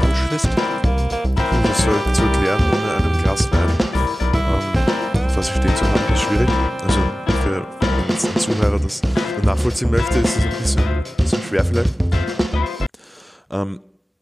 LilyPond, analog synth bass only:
\new Staff \with { instrumentName = "Analog synth bass" } { \clef bass \time 4/4 \key c \mixolydian \tempo 4 = 112 c,8 r16 bes,,16 r8 c,8 c,16 c,16 r16 bes,,16 c,16 c,16 r16 b,,16 | c,8 r16 ees,16 r8 e,8 r8 e,8 c,16 c,16 r16 b,,16 | c,8 r16 bes,,16 r8 c,8 c,16 c,16 r16 bes,,16 c,16 c,16 r16 b,,16 | c,8 r16 c,8 r16 c,8 r8 c,8 r4 |
d,8 r16 c,16 r8 d,8 d,16 d,16 r16 c,16 d,16 d,16 r16 des,16 | d,8 r16 ees,16 r8 f,8 f,16 f,8 r16 d,16 d,16 r16 fis,,16 | }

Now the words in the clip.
Handschrift? Puh, das so zu erklären ohne einem Glas Wein, ähm, vor sich stehen zu haben, ist schwierig. Also für, wenn jetzt ein Zuhörer das nachvollziehen möchte, ist das ein bisschen, bisschen schwer vielleicht. Ähm,